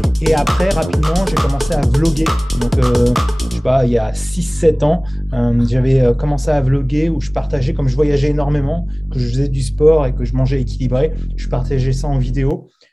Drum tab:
HH |xxoxxxoxxxoxxxox|xxoxxxoxxxoxxxox|----------------|----------------|
CP |----x----x--x---|----x----x--x---|----------------|----------------|
SD |--r--r--r--r--r-|-r--r--r--r--r--|----------------|----------------|
BD |o---o---o---o---|o---o---o-o-o---|----------------|----------------|

HH |----------------|----------------|----------------|
CP |----------------|----------------|----------------|
SD |----------------|----------------|----------------|
BD |----------------|----------------|----------------|